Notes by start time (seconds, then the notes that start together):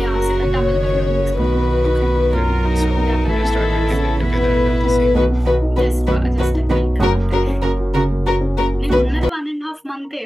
Already playing: F#1 F#2 C#3 A#3 C#4 F#4 A#4
0.13 A#3 A#4
0.28 F#4
0.43 A#2 C#3 C#5
0.60 A#3
0.74 D#3 F#4
0.92 C#4
1.08 C#3 A#3
1.23 F#4
1.38 B1 D#3 F#4 B4
1.55 B3
1.71 F#4
1.85 D#4
2.02 B3
2.17 F#4
2.33 F#2 F#3 F4 A#4
2.50 B3
2.65 D#4 F#4
2.80 D#4
2.96 B3 D#4
3.12 F#4
3.26 A1 E3 E4 A4
3.43 B3
3.58 D#3 A4
3.75 E4
3.90 C#3 B3
4.06 A4
4.21 E2 B2 E4 B4
4.37 B3
4.53 A4
4.68 E4
4.84 B3
4.99 A4
5.14 B1 D#3 F#4 B4
5.30 B3
5.45 D#3 F#4 B4
5.62 D#4
5.76 D#3 B3 F#4 B4
5.92 F#4
6.07 F#2 D#3 F#4 B4
6.23 B3
6.38 D#3 F#4 B4
6.54 D#4
6.69 D#3 B3 F#4 B4
6.83 F#4
7.00 F#1 F#2 C#3 F#4 A#4
7.15 A#3
7.32 C#3 F#4 A#4
7.47 C#4
7.62 C#3 A#3 F#4 A#4
7.80 F#4
7.94 C#3 F#4 A#4
8.10 A#3
8.26 C#3 F#4 A#4
8.41 C#4
8.57 C#3 A#3 F#4 A#4
8.73 F#4
8.89 B1 D#3 F#4 B4
9.06 B3
9.22 D#3 F#4 B4